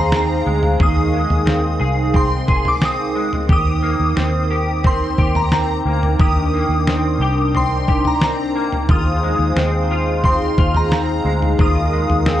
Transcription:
Already playing: D#2 G#3 C4 D#4 G#4 C5 F5
0.00 A#5
0.12 C4, snare
0.16 A#5
0.46 D2 G#3
0.63 floor tom
0.79 D#2 D#3 G#4 A#4 D#6, kick, floor tom
1.13 G#3
1.30 D#2, floor tom
1.46 C4, snare
1.80 C2 G#4
2.14 C4 C6, kick, floor tom
2.48 G#4, kick
2.65 D6, floor tom
2.81 C4 D#6, snare
3.15 G#3
3.33 floor tom
3.49 D#2 G4 C5 G5 D#6, kick, floor tom
3.83 A#3
4.00 D#2
4.16 D#2 C4, snare
4.51 G4
4.84 C4 C6, kick, floor tom
5.18 D#2 G4, kick
5.35 A#5, floor tom
5.52 C4 A#5, snare
5.86 D2 A#3
6.03 floor tom
6.19 D#2 D#3 D4 G4 D#6, kick, floor tom
6.54 A#3
6.69 D#2
6.87 C4, snare
7.19 C2 G4
7.54 C4 C6, floor tom
7.88 G4, kick
8.05 A#5, floor tom
8.22 C4 A#5, snare
8.55 A#3
8.73 floor tom
8.89 D#2 D#4 F4 G#4 C5 F5 D#6, kick, floor tom
9.23 G#3
9.39 D#2
9.56 D#2 C4, snare
9.91 F4
10.24 C4 C6, kick, floor tom
10.58 D#2 F4, kick
10.74 A#5, floor tom
10.92 C4 A#5, snare
11.25 D2 G#3
11.42 floor tom
11.59 D#2 D#3 F4 A#4 D#6, kick, floor tom
11.92 G#3
12.09 D#2, floor tom
12.25 C4, snare

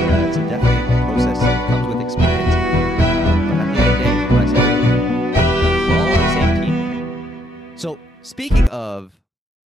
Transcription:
Already playing: G3 B3 E4 F#4 G4 B4
0.09 E1 E2 G3 E4 B4 E5 G5
0.36 E3 A3
0.60 B1 B2 F#3 B3 D4 F#4 B4 D5 F#5
0.89 B1 B2 B4 D5 F#5
1.15 B1 B2 B3 F#4 B4 D5
1.41 B1 B2 B3 B4 D5 F#5
1.67 B1 B2 D4 B4 D5 F#5
1.94 B3
2.20 E1 E2 E3 G3 B3 E4 F#4 B4 E5 G5
2.45 E1 E2 E4 B4 E5 G5
2.72 E1 E2 E3 B3 B4 E5
2.99 E1 E2 E3 E4 B4 E5 G5
3.25 E1 E2 G3 D4 B4 E5 G5
3.51 E3 C#4
3.76 B1 B2 F#3 B3 D4 F#4 B4 D5 F#5
4.02 B1 B2 D4 B4 D5 F#5
4.29 B1 B2 A3 B3 F#4 B4 D5
4.56 B1 B2 B3 B4 D5 F#5
4.81 B1 B2 D4 B4 D5 F#5
5.10 B3
5.35 E1 E2 E3 G3 B3 E4 G4 B4 E5 G5
5.62 E1 E2 E4 B4 E5 G5
5.88 E1 E2 E3 B3 B4 E5
6.14 E1 E2 E3 F#4 B4 E5 G5
6.41 E1 E2 G3 E4 B4 E5 G5
6.67 E3 B3
8.49 E1 E2 E3 B3 E4 G4 B4 G5, taiko

